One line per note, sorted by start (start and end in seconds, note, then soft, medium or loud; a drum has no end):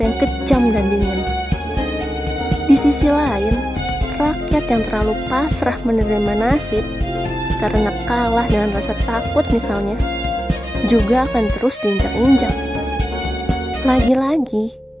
0.00 0.49 C#2 medium
0.00 0.74 C#3 medium
0.00 1.75 F#3 medium
0.00 1.49 F#3 medium
0.00 1.74 A#3 medium
0.00 1.74 C#4 medium
0.00 0.31 C#4 medium
0.00 0.31 F#4 medium
0.00 1.49 F#4 loud
0.00 0.31 A#4 medium
0.00 0.31 C#5 medium
0.00 0.49 F#5 medium
0.00 kick loud
0.00 closed hi-hat medium
0.00 shaker medium
0.17 shaker medium
0.27 closed hi-hat medium
0.27 floor tom medium
0.27 shaker soft
0.39 0.68 C#4 medium
0.39 0.68 F#4 medium
0.39 0.68 A#4 medium
0.39 0.69 C#5 medium
0.39 shaker soft
0.52 1.24 C#2 medium
0.52 0.99 G#5 medium
0.52 kick loud
0.52 snare loud
0.52 closed hi-hat medium
0.52 shaker medium
0.65 shaker medium
0.77 1.05 C#4 medium
0.77 1.06 F#4 medium
0.77 1.06 A#4 medium
0.77 1.06 C#5 medium
0.77 closed hi-hat medium
0.77 floor tom medium
0.91 shaker soft
1.02 1.53 F#5 loud
1.02 kick loud
1.02 closed hi-hat loud
1.02 shaker medium
1.15 1.43 C#4 medium
1.15 1.43 F#4 medium
1.15 1.44 A#4 medium
1.15 1.44 D#5 medium
1.15 shaker medium
1.27 1.50 C#2 medium
1.27 closed hi-hat medium
1.27 floor tom medium
1.39 shaker soft
1.51 1.75 D#2 medium
1.51 1.77 C#4 medium
1.51 1.77 F#4 medium
1.51 1.77 A#4 medium
1.51 1.78 C#5 medium
1.51 1.77 G#5 medium
1.51 kick loud
1.51 snare loud
1.51 closed hi-hat medium
1.51 shaker medium
1.63 shaker soft
1.76 2.00 C#2 medium
1.76 2.48 C#3 medium
1.76 3.23 D#3 medium
1.76 3.99 D#3 medium
1.76 4.00 G#3 medium
1.76 2.27 C4 medium
1.76 4.00 C4 medium
1.76 3.23 D#4 medium
1.76 2.27 D#4 medium
1.76 2.27 G#4 medium
1.76 2.27 C5 medium
1.76 2.02 D#5 medium
1.76 kick loud
1.76 closed hi-hat medium
1.89 shaker soft
2.02 2.37 C#2 medium
2.02 3.01 F#5 medium
2.02 closed hi-hat medium
2.02 shaker medium
2.15 shaker medium
2.27 closed hi-hat medium
2.27 floor tom medium
2.27 shaker soft
2.39 2.74 D#2 medium
2.39 2.68 C4 medium
2.39 2.68 D#4 medium
2.39 2.68 G#4 medium
2.39 2.68 A#4 medium
2.39 shaker soft
2.51 kick loud
2.51 snare loud
2.51 closed hi-hat medium
2.51 shaker medium
2.63 shaker medium
2.76 2.99 C#2 loud
2.76 3.05 C4 medium
2.76 3.05 D#4 medium
2.76 3.05 G#4 medium
2.76 3.06 A#4 loud
2.76 closed hi-hat medium
2.76 floor tom medium
2.89 shaker soft
3.01 3.48 C#2 loud
3.01 3.77 G#5 medium
3.01 kick loud
3.01 closed hi-hat loud
3.01 shaker medium
3.13 3.43 C4 medium
3.13 3.43 D#4 medium
3.13 3.43 G#4 medium
3.13 3.43 A#4 medium
3.13 shaker medium
3.27 closed hi-hat medium
3.27 floor tom medium
3.38 shaker soft
3.51 3.74 C2 medium
3.51 3.76 C3 medium
3.51 3.89 C4 medium
3.51 3.76 C4 medium
3.51 3.90 D#4 medium
3.51 3.90 G#4 medium
3.51 3.90 C5 medium
3.51 kick loud
3.51 snare medium
3.51 shaker medium
3.62 shaker soft
3.76 3.99 F#1 medium
3.76 4.00 F#5 loud
3.76 mid tom medium
3.89 floor tom medium
3.89 shaker medium
4.01 4.47 F1 medium
4.01 4.73 C3 medium
4.01 11.46 F3 medium
4.01 7.71 A3 medium
4.01 4.30 C4 medium
4.01 4.30 F4 medium
4.01 4.30 A4 medium
4.01 11.46 C5 medium
4.01 4.30 C5 medium
4.01 4.49 F5 medium
4.01 kick medium
4.01 closed hi-hat medium
4.26 closed hi-hat medium
4.26 floor tom medium
4.39 4.67 C4 medium
4.39 4.67 F4 medium
4.39 4.68 A4 medium
4.39 4.68 D#5 medium
4.51 5.22 F1 loud
4.51 4.98 D#5 medium
4.51 kick medium
4.51 snare loud
4.51 closed hi-hat medium
4.76 5.04 C4 medium
4.76 5.05 F4 medium
4.76 5.05 A4 medium
4.76 5.05 C5 medium
4.76 closed hi-hat medium
4.76 floor tom medium
5.01 5.77 F5 medium
5.01 kick loud
5.01 closed hi-hat medium
5.13 5.51 C4 medium
5.13 5.51 F4 medium
5.13 5.52 A4 medium
5.13 5.52 C5 medium
5.26 5.49 C2 medium
5.26 closed hi-hat medium
5.26 floor tom medium
5.51 5.74 F2 medium
5.51 kick medium
5.51 snare loud
5.51 closed hi-hat medium
5.63 5.92 C4 medium
5.63 5.92 F4 medium
5.63 5.92 A4 medium
5.63 5.92 D#5 medium
5.76 5.99 F#1 medium
5.76 snare soft
5.76 closed hi-hat medium
6.01 6.36 F1 loud
6.01 6.72 C3 medium
6.01 6.29 C4 medium
6.01 6.29 F4 medium
6.01 6.30 A4 medium
6.01 6.30 D#5 medium
6.01 6.49 F5 medium
6.01 kick medium
6.01 closed hi-hat medium
6.26 closed hi-hat medium
6.26 floor tom medium
6.38 6.73 F#1 medium
6.38 6.66 C4 medium
6.38 6.67 F4 medium
6.38 6.67 A4 medium
6.38 6.67 C5 medium
6.50 6.98 D#5 medium
6.50 kick loud
6.50 snare loud
6.50 closed hi-hat medium
6.75 6.99 F1 medium
6.75 7.04 C4 medium
6.75 7.04 F4 medium
6.75 7.05 A4 medium
6.75 7.05 D#5 medium
6.75 closed hi-hat medium
6.75 floor tom medium
7.01 7.47 F1 medium
7.01 7.26 F5 medium
7.01 kick loud
7.01 closed hi-hat medium
7.13 7.51 C4 medium
7.13 7.51 F4 medium
7.13 7.52 A4 medium
7.13 7.52 C5 medium
7.26 7.76 A5 loud
7.26 closed hi-hat medium
7.26 floor tom medium
7.50 7.74 F1 medium
7.50 kick medium
7.50 snare loud
7.50 closed hi-hat medium
7.63 7.76 C4 medium
7.63 7.75 F4 medium
7.63 7.76 A4 medium
7.63 7.76 C5 medium
7.75 8.46 A#1 medium
7.75 8.47 A#2 medium
7.75 8.47 F3 medium
7.75 11.46 A#3 medium
7.75 11.46 C#4 medium
7.75 8.26 C#4 medium
7.75 11.46 F4 medium
7.75 8.26 F4 medium
7.75 8.26 A#4 medium
7.75 7.82 B4 medium
7.75 7.99 F#5 medium
7.75 kick loud
7.75 snare soft
7.75 closed hi-hat medium
7.83 8.29 C5 medium
8.00 8.50 F5 medium
8.00 closed hi-hat medium
8.00 shaker medium
8.15 shaker soft
8.25 closed hi-hat medium
8.25 floor tom medium
8.25 shaker soft
8.38 8.66 C#4 medium
8.38 8.67 F4 medium
8.38 8.67 A#4 medium
8.38 8.67 C#5 medium
8.38 shaker soft
8.50 9.22 A#1 loud
8.50 9.00 D#5 medium
8.50 kick medium
8.50 snare loud
8.50 closed hi-hat medium
8.50 shaker medium
8.63 shaker soft
8.75 9.03 C#4 medium
8.75 9.04 F4 medium
8.75 9.04 A#4 medium
8.75 9.04 C#5 medium
8.75 closed hi-hat medium
8.75 floor tom medium
8.89 shaker soft
9.00 9.75 F5 medium
9.00 kick loud
9.00 closed hi-hat medium
9.00 shaker medium
9.12 9.50 C#4 medium
9.12 9.51 F4 medium
9.12 9.51 A#4 medium
9.12 9.51 D#5 medium
9.12 shaker soft
9.25 9.48 F2 medium
9.25 closed hi-hat medium
9.25 floor tom medium
9.37 shaker soft
9.50 9.73 C2 loud
9.50 kick medium
9.50 snare loud
9.50 closed hi-hat medium
9.50 shaker medium
9.62 9.91 C#4 medium
9.62 9.91 F4 medium
9.62 9.91 A#4 medium
9.62 9.91 C5 medium
9.62 shaker soft
9.75 9.98 G#1 medium
9.75 10.47 A#2 medium
9.75 10.46 F3 medium
9.75 closed hi-hat medium
9.75 shaker soft
9.89 shaker soft
10.00 10.35 A#1 loud
10.00 10.28 C#4 medium
10.00 10.29 F4 medium
10.00 10.29 A#4 medium
10.00 10.29 C#5 medium
10.00 10.47 F5 medium
10.00 kick loud
10.00 closed hi-hat medium
10.00 shaker medium
10.14 shaker soft
10.24 closed hi-hat medium
10.24 floor tom medium
10.24 shaker soft
10.37 10.72 C2 medium
10.37 10.66 C#4 medium
10.37 10.66 F4 medium
10.37 10.66 A#4 medium
10.37 10.66 C5 medium
10.37 shaker soft
10.50 10.57 D#5 medium
10.50 kick medium
10.50 snare loud
10.50 closed hi-hat medium
10.50 shaker medium
10.56 10.64 C#5 medium
10.63 11.00 D#5 medium
10.63 shaker soft
10.74 10.98 A#1 medium
10.74 11.03 C#4 medium
10.74 11.03 F4 medium
10.74 11.03 A#4 medium
10.74 11.03 C5 medium
10.74 closed hi-hat medium
10.74 floor tom medium
10.88 shaker soft
10.99 11.46 A#1 loud
10.99 11.24 C#5 medium
10.99 kick loud
10.99 closed hi-hat medium
10.99 shaker medium
11.11 11.49 C#4 medium
11.11 11.49 F4 medium
11.11 11.50 A#4 medium
11.11 11.50 C5 medium
11.11 shaker soft
11.25 11.72 C#5 medium
11.25 closed hi-hat medium
11.25 floor tom medium
11.37 shaker soft
11.50 kick medium
11.50 crash medium
11.76 11.98 D#5 medium
11.99 12.46 C#2 loud
11.99 12.97 C#3 medium
11.99 12.71 C#3 medium
11.99 13.97 F#3 medium
11.99 12.28 A#3 medium
11.99 13.97 A#3 medium
11.99 14.08 C#4 medium
11.99 12.97 C#4 medium
11.99 12.28 C#4 medium
11.99 12.28 F#4 medium
11.99 12.28 A#4 medium
11.99 12.28 C#5 medium
11.99 12.25 F#5 medium
11.99 kick loud
11.99 crash medium
11.99 shaker medium
12.14 shaker soft
12.25 12.49 F#5 loud
12.25 closed hi-hat medium
12.25 floor tom medium
12.25 shaker soft
12.36 12.65 A#3 medium
12.36 12.65 C#4 medium
12.36 12.65 F#4 medium
12.36 12.65 A#4 medium
12.36 12.66 C#5 medium
12.36 shaker medium
12.50 13.21 C#2 loud
12.50 13.00 G#5 medium
12.50 kick loud
12.50 snare loud
12.50 closed hi-hat loud
12.50 shaker medium
12.62 shaker medium
12.73 13.02 A#3 medium
12.73 13.02 C#4 medium
12.73 13.03 F#4 medium
12.73 13.03 A#4 medium
12.73 13.03 D#5 medium
12.73 closed hi-hat medium
12.73 floor tom medium
12.88 shaker soft
13.00 13.49 F#5 loud
13.00 kick loud
13.00 closed hi-hat loud
13.00 shaker medium
13.11 13.39 A#3 medium
13.11 13.40 C#4 medium
13.11 13.40 F#4 medium
13.11 13.40 A#4 medium
13.11 13.40 C#5 medium
13.11 shaker medium
13.24 13.47 C#2 medium
13.24 13.73 F#3 medium
13.24 13.73 F#4 medium
13.24 closed hi-hat medium
13.24 floor tom medium
13.36 shaker soft
13.49 13.72 D#2 medium
13.49 13.87 A#3 medium
13.49 13.87 C#4 medium
13.49 13.87 F#4 medium
13.49 13.87 A#4 medium
13.49 13.87 C#5 medium
13.49 13.73 F#5 medium
13.49 kick loud
13.49 snare loud
13.49 closed hi-hat medium
13.49 shaker medium
13.61 shaker soft
13.74 13.97 C2 medium
13.74 14.00 D#5 medium
13.74 closed hi-hat medium
13.87 shaker soft
13.98 14.08 C#2 loud
13.98 14.08 G#2 medium
13.98 14.08 F3 medium
13.98 14.08 G#3 medium
13.98 14.08 C#4 medium
13.98 14.08 F4 medium
13.98 14.08 F4 loud
13.98 14.08 G#4 medium
13.98 14.08 C#5 medium
13.98 14.08 F5 medium
13.98 kick loud
13.98 closed hi-hat medium
13.98 shaker medium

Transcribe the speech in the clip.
yang kejam dan dingin. Di sisi lain, rakyat yang terlalu pasrah menerima nasib karena kalah dengan rasa takut misalnya, juga akan terus diinjak-injak. Lagi-lagi,